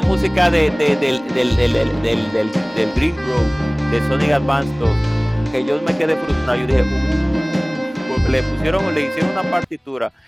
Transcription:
0.02 C2 A#3 C4 D4 D#4 A#4, kick, ride
0.07 C5
0.25 G3
0.45 D4, ride
0.66 A#3 D#4 A#4 D5, snare
0.71 C5
0.86 C4, snare, ride, tambourine
1.08 C4, ride
1.28 F4 A#4, snare, ride
1.50 G1 G4, kick
1.70 D#4, ride
1.92 D#4, snare
2.12 D4 A#4, snare, ride
2.33 C5
2.53 C4 A#4, snare, ride, tambourine
2.76 C4, snare
2.95 D2 F4, ride
3.17 G4
3.37 A3 C4 D4 F4 C5, kick, ride
3.59 G3, snare
3.78 D4 G4, ride
4.00 A3 D4 F4
4.04 C5
4.20 C4, snare, ride, tambourine
4.42 C4
4.62 F4, ride
4.83 A1 G4 A4, kick
5.04 D4, ride
5.25 D4
5.45 D4, ride
5.67 C5, ride
5.87 C4, snare, ride, tambourine
6.09 C4 G4, ride
6.29 D2 F4, snare, open hi-hat
6.51 G4, snare
6.70 C2 A#3 C4 D4 D#4 C5, kick, ride
6.92 G3
7.12 D4, ride
7.32 A#3 D#4 C5 D5, snare
7.37 C5
7.54 C4, snare, ride, tambourine
7.75 C4, ride
7.95 F4 C5, snare, ride
8.17 G1 G4, kick
8.37 D#4, ride
8.59 D#4, snare
8.79 D4 C5, snare, ride
9.01 C5
9.19 C4 C5, snare, ride, tambourine
9.43 C4, snare

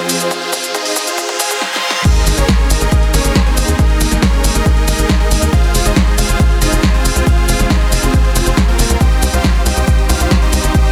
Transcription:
Already playing: F2 F3 C4 G#4 C5, riser
0.00 C4 F4 G#4 C5
0.09 open hi-hat, shaker
0.20 closed hi-hat, shaker
0.31 F4 G#4 C5 F5, kick, closed hi-hat, shaker
0.42 closed hi-hat
0.53 kick, open hi-hat, shaker
0.64 closed hi-hat, shaker
0.75 D#4 G#4 C5 D#5, kick, closed hi-hat, shaker
0.85 open hi-hat
0.96 kick, open hi-hat, shaker
1.07 F4 G#4 C5 F5, closed hi-hat, shaker
1.18 kick, closed hi-hat, reverse cymbal, shaker
1.29 kick, closed hi-hat
1.40 G#4 C5 F5 G#5, kick, open hi-hat, shaker
1.51 kick, closed hi-hat, shaker
1.61 snare
1.72 C5 F5 G#5 C6, snare
1.91 snare
2.05 G#3 A#3 D#4 G#4 A#4 D#5, kick, closed hi-hat, crash, sub drop, shaker
2.16 closed hi-hat
2.27 G#1, open hi-hat, shaker
2.38 G#1 C#4 G#4 A#4 C#5, closed hi-hat, shaker
2.49 kick, snare, closed hi-hat, shaker
2.59 closed hi-hat
2.70 G#1 D#4 G#4 A#4 D#5, open hi-hat, shaker
2.81 G#1, closed hi-hat, shaker
2.92 kick, closed hi-hat, shaker
3.03 closed hi-hat
3.14 G#1 C#4 G#4 A#4 C#5, open hi-hat, shaker
3.25 G#1, closed hi-hat, shaker
3.35 kick, snare, closed hi-hat, shaker
3.46 C4 D#4 G#4 C5, closed hi-hat
3.57 G#1, open hi-hat, shaker
3.68 D#2, closed hi-hat, shaker
3.79 D#4 G#4 A#4 D#5, kick, closed hi-hat, shaker
3.90 closed hi-hat
4.01 G#1, open hi-hat, shaker
4.12 G#1, snare, closed hi-hat, shaker
4.22 C#4 G#4 A#4 C#5, kick, snare, closed hi-hat, shaker
4.33 closed hi-hat
4.44 G#1, open hi-hat, shaker
4.55 G#1 D#4 G#4 A#4 D#5, closed hi-hat, shaker
4.66 kick, closed hi-hat, shaker
4.77 closed hi-hat
4.88 G#1 D#4 G#4 A#4 D#5, open hi-hat, shaker
4.99 G#1, closed hi-hat, shaker
5.09 kick, snare, closed hi-hat, shaker
5.20 D#4 G#4 A#4 D#5, closed hi-hat
5.31 G#1, open hi-hat, shaker
5.42 D#2, closed hi-hat, shaker
5.53 C4 F4 G#4 C5 F5, kick, closed hi-hat, shaker
5.64 closed hi-hat
5.75 F1, open hi-hat, shaker
5.85 F1 D#4 G#4 C5 D#5, closed hi-hat, shaker
5.96 kick, snare, closed hi-hat, shaker
6.07 closed hi-hat
6.18 F1 F4 G#4 C5 F5, open hi-hat, shaker
6.29 F1, closed hi-hat, shaker
6.40 kick, closed hi-hat, shaker
6.51 closed hi-hat
6.61 F1 D#4 G#4 C5 D#5, open hi-hat, shaker
6.72 F1, closed hi-hat, shaker
6.83 kick, snare, closed hi-hat, shaker
6.94 C4 F4 G#4 C5, closed hi-hat
7.05 F1, open hi-hat, shaker
7.16 C2, closed hi-hat, shaker
7.27 F4 G#4 C5 F5, kick, closed hi-hat, shaker
7.38 closed hi-hat
7.49 F1, open hi-hat, shaker
7.59 F1, snare, closed hi-hat, shaker
7.70 D#4 G#4 C5 D#5, kick, snare, closed hi-hat, shaker
7.81 closed hi-hat
7.92 F1, open hi-hat, shaker
8.03 F1 C4 F4 G#4 C5, closed hi-hat, shaker
8.14 kick, closed hi-hat, shaker
8.25 closed hi-hat
8.36 F1 C4 F4 G#4 C5, open hi-hat, shaker
8.46 F1, closed hi-hat, shaker
8.57 kick, snare, closed hi-hat, shaker
8.68 A#3 C4 F4 A#4, closed hi-hat
8.79 F1, open hi-hat, shaker
8.90 C2, shaker
9.01 G3 D#4 G4 C5 D#5 G5, kick, closed hi-hat, shaker
9.12 closed hi-hat
9.22 C2, open hi-hat, shaker
9.33 C2 F4 G4 C5 F5, closed hi-hat, shaker
9.44 kick, snare, closed hi-hat, shaker
9.55 closed hi-hat
9.66 C2 G4 C5 D#5 G5, open hi-hat, shaker
9.77 C2, closed hi-hat, shaker
9.88 kick, closed hi-hat, shaker
9.99 closed hi-hat
10.09 C2 F4 G4 C5 F5, open hi-hat, shaker
10.20 C2, closed hi-hat, shaker
10.31 kick, snare, closed hi-hat, shaker
10.42 D#4 G4 C5 D#5, closed hi-hat
10.53 C2, open hi-hat, shaker
10.64 G1, closed hi-hat, shaker
10.74 G4 C5 D#5 G5, kick, closed hi-hat, shaker
10.86 closed hi-hat

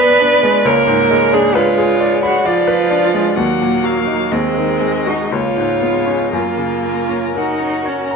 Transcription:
Already playing: B1 F#2 G#3 B3 D4 G#4 B4 D5 B5
0.00 B4
0.20 D4
0.43 G#3
0.65 C#2 A#3 A#4 C#5
0.87 G#2
1.10 G#3
1.33 D4 G#4
1.54 G#3 F4 B4 C#5
1.78 G#4
2.00 D5
2.23 F#4 B5
2.45 F3 F4 D5
2.67 B4
2.91 D4
3.14 G#3
3.36 D#2 F#3 A#3 F#5
3.61 A#2
3.84 F#3 F5
4.07 D#4
4.32 D#2 G#3 C4 D#5
4.56 D#3
4.81 G#3
5.07 D#4 F#4
5.32 C#2 A#3 F4 C#5
5.57 G#2
5.81 G#3 B3
6.06 C#4
6.33 F#2 A#3 F4 A#4
6.58 C#3
6.84 A#3
7.09 C#4
7.35 D#4 F#4 A#4
7.60 C#4
7.85 C#4 C#5
8.11 A#5

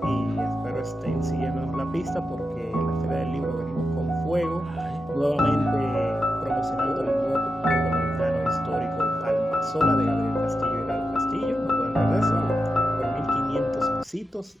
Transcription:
0.02 A1 C#6
0.37 F#5
0.72 B4
1.06 E2
1.40 F#5
1.74 C#6
2.07 F#5
2.40 B4
2.73 E2 C#6
3.08 F#5
3.43 B4
3.76 E2
4.09 F#5
4.43 C#6
4.77 F#5
5.09 B4
5.38 A1 E6
5.66 F#5
5.94 C#5
6.22 E6
6.50 F#5
6.79 E6
7.07 C#5
7.35 E6
7.64 E2 F#5 E6 A6
7.71 C#7
7.92 E6
8.19 C#5
8.46 E6
8.72 F#5
9.00 E6
9.27 C#5
9.53 E6
9.81 A1 E6
10.07 F5
10.35 C5
10.62 E6
10.89 F5
11.16 E6
11.43 C5
11.69 E6
11.95 A1 F5
12.22 E6
12.50 C5
12.76 E6
13.03 F5
13.29 E6
13.56 C5
13.81 E6

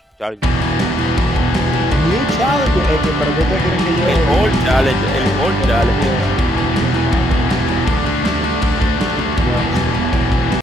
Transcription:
0.43 E1 E2 B2 E3, kick, crash
0.60 E1 E2 B2 E3, crash
0.79 E1 E2 B2 E3, snare, crash
0.98 E1 E2 B2 E3, crash
1.17 E1 E2 B2 E3, kick, crash
1.35 E1 E2 B2 E3, kick, crash
1.53 E1 E2 B2 E3, snare, crash
1.72 E1 E2 B2 E3, crash
1.91 D2 D3 A3 D4, kick, crash
2.10 D2 D3 A3 D4, crash
2.28 D2 D3 A3 D4, snare, crash
2.47 D2 D3 A3 D4, crash
2.65 D2 D3 A3 D4, kick, crash
2.83 D2 D3 A3 D4, kick, crash
3.02 D2 D3 A3 D4, snare, crash
3.20 D2 D3 A3 D4, crash
3.39 E1 E2 B2 E3, kick, crash
3.56 E1 E2 B2 E3, crash
3.76 E1 E2 B2 E3, snare, crash
3.95 E1 E2 B2 E3, crash
4.12 E1 E2 B2 E3, kick, crash
4.32 E1 E2 B2 E3, kick, crash
4.50 E1 E2 B2 E3, snare, crash
4.70 G1 G2 D3 G3, kick, crash
4.88 G1 G2 D3 G3, crash
5.06 G1 G2 D3 G3, crash
5.24 G1 G2 D3 G3, snare, crash
5.44 G1 G2 D3 G3, crash
5.61 G1 G2 D3 G3, kick, crash
5.81 G1 G2 D3 G3, kick, crash
6.00 G1 G2 D3 G3, snare, crash
6.18 G1 G2 D3 G3, snare
6.37 E1 E2 B2 E3, kick, crash
6.55 E1 E2 B2 E3, crash
6.74 E1 E2 B2 E3, snare, crash
6.93 E1 E2 B2 E3, crash
7.11 E1 E2 B2 E3, kick, crash
7.30 E1 E2 B2 E3, kick, crash
7.48 E1 E2 B2 E3, snare, crash
7.67 E1 E2 B2 E3, crash
7.85 D2 D3 A3 D4, kick, crash
8.05 D2 D3 A3 D4, crash
8.23 D2 D3 A3 D4, snare, crash
8.42 D2 D3 A3 D4, crash
8.60 D2 D3 A3 D4, kick, crash
8.78 D2 D3 A3 D4, kick, crash
8.97 D2 D3 A3 D4, snare, crash
9.16 D2 D3 A3 D4, crash
9.35 E1 E2 B2 E3, kick, crash
9.55 E1 E2 B2 E3, crash
9.73 E1 E2 B2 E3, crash
9.77 E2, snare
9.91 E1 E2 B2 E3, crash
10.10 E1 E2 B2 E3, kick, crash
10.28 E1 E2 B2 E3, kick
10.33 crash
10.46 E1 E2 B2 E3
10.52 snare, crash

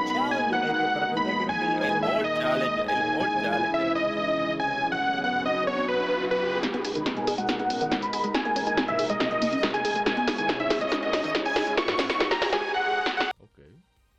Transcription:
Already playing: G#1 B2 G#3 A#3 D#4
0.10 B5
0.31 G#5
0.53 F#5
0.74 F#5
1.17 B5
1.49 D#2 A#2 D#3 G#5
1.81 G#5
2.02 E5
2.24 D#5
2.45 D#5
2.88 G#5
3.20 C#2 C#3 E3 G#3 E4 G#5, riser
3.52 G#5
3.74 E5
3.95 D#5
4.17 D#5
4.60 G#5
4.92 B1 F#3 B3 F#4 F#5
5.24 F#5
5.45 D#5
5.67 C#5
5.88 B4
6.31 B4
6.63 B2 G#3 D#4 A#4, snare, closed hi-hat, tambourine, riser
6.74 B3, closed hi-hat
6.85 G#4, open hi-hat, tambourine
6.95 D#3 B5, closed hi-hat, tambourine
7.06 G#3, snare, closed hi-hat, tambourine
7.17 G#2 G#5, closed hi-hat
7.27 G#4, open hi-hat, tambourine
7.38 G#3 F#5, closed hi-hat, tambourine
7.49 G#3, snare, closed hi-hat, tambourine
7.59 B3 F#5, closed hi-hat
7.70 C#4, open hi-hat, tambourine
7.81 D#3, closed hi-hat, tambourine
7.92 G#3, snare, closed hi-hat, tambourine
8.02 G#2 B5, closed hi-hat, tambourine
8.13 G#4, open hi-hat, tambourine
8.24 G#3, closed hi-hat, tambourine
8.34 A#2 G#3 A#3 G#5, snare, closed hi-hat, tambourine
8.45 A#3, closed hi-hat
8.56 C#4, open hi-hat, tambourine
8.67 D#4 G#5, closed hi-hat, tambourine
8.77 G#3, snare, closed hi-hat, tambourine
8.88 G#2 E5, closed hi-hat
8.99 G#4, open hi-hat, tambourine
9.10 G#3 D#5, closed hi-hat, tambourine
9.20 A#3, snare, closed hi-hat, tambourine
9.31 G#3 D#5, closed hi-hat
9.42 A#3, open hi-hat, tambourine
9.52 C#4, closed hi-hat, tambourine
9.63 G#3, snare, closed hi-hat, tambourine
9.74 G#4 G#5, closed hi-hat, tambourine
9.85 G#4, open hi-hat, tambourine
9.95 G#3, closed hi-hat, tambourine
10.06 C#3 G#3 E4 C#5 G#5, snare, closed hi-hat, tambourine
10.17 B3, closed hi-hat
10.28 G#4, snare, open hi-hat, tambourine
10.38 D#3 G#5, closed hi-hat, tambourine
10.49 G#3, snare, closed hi-hat, tambourine
10.60 G#2 E5, closed hi-hat
10.70 G#4, snare, open hi-hat, tambourine
10.81 G#3 D#5, closed hi-hat, tambourine
10.92 G#3, snare, closed hi-hat, tambourine
11.03 B3 D#5, closed hi-hat
11.13 C#4, snare, open hi-hat, tambourine
11.24 D#3, closed hi-hat, tambourine
11.35 G#3, snare, closed hi-hat, tambourine
11.45 G#2 G#5, closed hi-hat, tambourine
11.56 G#4, snare, open hi-hat, tambourine
11.67 G#3, closed hi-hat, tambourine
11.77 A#3 B3 F#4 C#6, snare, closed hi-hat, tambourine
11.88 B3, snare, closed hi-hat
11.99 C#4, snare, open hi-hat, tambourine
12.10 D#4 C#6, snare, closed hi-hat, tambourine
12.20 G#3, snare, closed hi-hat, tambourine
12.31 G#2 A#5, snare, closed hi-hat, tambourine
12.42 G#4, snare, open hi-hat, tambourine
12.53 G#3 G#5, snare, closed hi-hat, tambourine
12.63 swell
12.74 F#5
13.06 snare
13.17 F#5, snare

